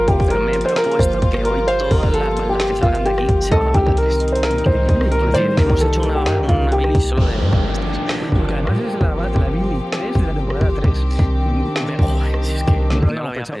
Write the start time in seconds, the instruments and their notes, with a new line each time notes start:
Already playing: string section F3 G3 A#3 F4, synth pluck G5
0.08 808-style bass G1, grand piano G4, kick, closed hi-hat
0.20 kick
0.30 grand piano A#4, closed hi-hat
0.54 closed hi-hat
0.61 closed hi-hat
0.66 grand piano C5, closed hi-hat
0.76 grand piano A#4, finger snap, snare, closed hi-hat
0.84 closed hi-hat
0.92 closed hi-hat
0.99 808-style bass G1, grand piano C5, kick
1.22 808-style bass G1, kick, closed hi-hat
1.34 cross-stick
1.45 grand piano A#4, closed hi-hat
1.68 grand piano C5, synth pluck F5, closed hi-hat
1.91 808-style bass G1, grand piano A#4, kick, open hi-hat
2.03 kick
2.14 grand piano A4, closed hi-hat
2.37 closed hi-hat
2.49 grand piano G4
2.60 finger snap, snare, closed hi-hat
2.82 808-style bass G1, grand piano F4, kick, closed hi-hat
2.95 closed hi-hat
3.05 grand piano G4, closed hi-hat
3.18 cross-stick
3.28 808-style bass G1, kick, closed hi-hat
3.51 808-style bass C2, string section D#3 G3 C4 D#4, grand piano A4, synth pluck D#5, kick, closed hi-hat
3.74 808-style bass C2, grand piano G4, kick, closed hi-hat
3.86 kick
3.97 grand piano A#4, closed hi-hat
4.20 closed hi-hat
4.28 closed hi-hat
4.32 grand piano C5, closed hi-hat
4.43 grand piano A#4, finger snap, snare, closed hi-hat
4.51 closed hi-hat
4.58 closed hi-hat
4.66 808-style bass C2, grand piano C5, kick
4.89 808-style bass C2, kick, closed hi-hat
5.01 cross-stick
5.11 grand piano A#4, closed hi-hat
5.34 808-style bass G3, string section A#3, grand piano C5, synth pluck D5, closed hi-hat
5.57 808-style bass C2, grand piano A#4, kick, snare, open hi-hat
5.70 kick
5.80 grand piano A4, closed hi-hat
6.03 closed hi-hat
6.15 grand piano G4
6.26 808-style bass G2, finger snap, snare, closed hi-hat
6.38 808-style bass C2
6.48 808-style bass C2, grand piano F4, kick, closed hi-hat
6.72 grand piano G4, closed hi-hat
6.84 cross-stick
6.95 808-style bass C2, kick, closed hi-hat
7.18 808-style bass G1, string section F3 A#3 D4 G4, kick, downlifter
7.41 808-style bass G2
7.53 808-style bass G1, kick
8.09 finger snap, snare
8.32 808-style bass G1, kick
8.67 808-style bass A#2, cross-stick
9.01 808-style bass G1, string section C4, kick
9.24 808-style bass A1
9.36 808-style bass G1, kick
9.93 finger snap, snare
10.15 808-style bass G1, kick
10.50 cross-stick
10.61 808-style bass G1, kick
10.84 808-style bass C2, string section D#3 D4, kick
11.19 808-style bass C2, kick
11.76 finger snap, snare
11.99 808-style bass C2, kick
12.34 cross-stick
12.67 808-style bass C2, kick
12.90 snare
13.02 808-style bass C2, kick